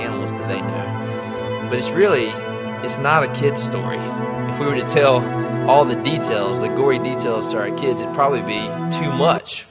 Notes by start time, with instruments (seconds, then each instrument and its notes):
Already playing: ambient pad A2 A3 C4 G4 B4, harp A4
1.85 ambient pad B2
2.72 ambient pad E4
3.78 ambient pad F#4
6.14 harmonium E3 E4, ambient pad E3
6.27 harp F#4
6.77 ambient pad B3
8.32 ambient pad D4
9.35 harp G4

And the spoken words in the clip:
animals that they know. But it's really, it's not a kid's story. If we were to tell all the details, the gory details to our kids, it'd probably be too much